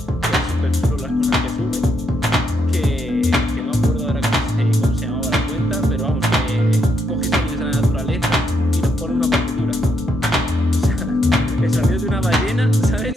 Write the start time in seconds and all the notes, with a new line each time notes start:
0.08 E1 E3, kick
0.23 clap, closed hi-hat, mid tom, shaker
0.33 D4, kick, clap, shaker
0.48 E2, closed hi-hat, shaker
0.59 G#3
0.74 closed hi-hat, shaker
0.83 E1 G#3, kick, shaker
0.98 closed hi-hat, shaker
1.08 B3
1.23 E1, closed hi-hat, shaker
1.33 D4, kick, clap, shaker
1.48 D1, closed hi-hat, shaker
1.58 G#3, mid tom
1.73 E1, closed hi-hat, shaker
1.83 G#3, kick, shaker
1.99 shaker
2.09 E1 E3, kick
2.23 clap, closed hi-hat, mid tom, shaker
2.33 D4, kick, clap, shaker
2.48 E2, closed hi-hat, shaker
2.58 G#3
2.73 closed hi-hat, shaker
2.84 D1 G#3, kick, shaker
2.98 closed hi-hat, shaker
3.09 B3
3.23 E2, closed hi-hat, shaker
3.33 D4, kick, clap, mid tom, shaker
3.48 B1, closed hi-hat, shaker
3.59 G#3
3.73 A1, closed hi-hat, mid tom, shaker
3.83 A3, kick, shaker
3.99 shaker
4.08 A1 E3, kick
4.23 clap, closed hi-hat, mid tom, shaker
4.33 D4, kick, clap, shaker
4.48 A2, closed hi-hat, shaker
4.58 A3
4.73 closed hi-hat, shaker
4.83 A1 A3, kick, shaker
4.98 closed hi-hat, shaker
5.08 C4
5.23 A1, closed hi-hat, shaker
5.33 D4, kick, clap, shaker
5.48 G1, closed hi-hat, shaker
5.58 A3, mid tom
5.73 A1, closed hi-hat, shaker
5.83 A3, kick, shaker
5.98 shaker
6.08 A1 E3, kick
6.23 clap, closed hi-hat, mid tom, shaker
6.33 D4, kick, clap, shaker
6.48 A2, closed hi-hat, shaker
6.58 A3
6.73 closed hi-hat, shaker
6.83 A1 A3, kick, shaker
6.98 closed hi-hat, shaker
7.08 C4
7.23 A1, closed hi-hat, shaker
7.33 D4, kick, clap, mid tom, shaker
7.48 G1, closed hi-hat, shaker
7.58 A3
7.73 E1, closed hi-hat, mid tom, shaker
7.83 G#3, kick, shaker
7.98 shaker
8.08 E1 E3, kick
8.23 clap, closed hi-hat, mid tom, shaker
8.33 D4, kick, clap, shaker
8.48 E2, closed hi-hat, shaker
8.58 G#3
8.73 closed hi-hat, shaker
8.83 E1 G#3, kick, shaker
8.98 closed hi-hat, shaker
9.08 B3
9.23 E1, closed hi-hat, shaker
9.33 D4, kick, clap, shaker
9.48 D1, closed hi-hat, shaker
9.58 G#3, mid tom
9.73 E1, closed hi-hat, shaker
9.83 G#3, kick, shaker
9.98 closed hi-hat, shaker
10.08 E1 E3, kick
10.23 clap, closed hi-hat, mid tom, shaker
10.33 D4, kick, clap, shaker
10.48 E2, closed hi-hat, shaker
10.58 G#3
10.73 closed hi-hat, shaker
10.83 D1 G#3, kick, high tom, shaker
10.98 closed hi-hat, high tom, shaker
11.09 B3
11.23 E2, closed hi-hat, mid tom, shaker
11.33 D4, kick, clap, mid tom, shaker
11.48 B1, closed hi-hat, shaker
11.58 G#3, mid tom
11.73 E1, closed hi-hat, mid tom, shaker
11.83 A3, kick, shaker
11.98 shaker
12.08 A1 E3, kick
12.23 closed hi-hat, mid tom, shaker
12.33 D4, kick, clap, shaker
12.48 A2, closed hi-hat, shaker
12.58 A3
12.73 closed hi-hat, shaker
12.83 G1 A3, kick, shaker
12.98 closed hi-hat, shaker
13.08 C4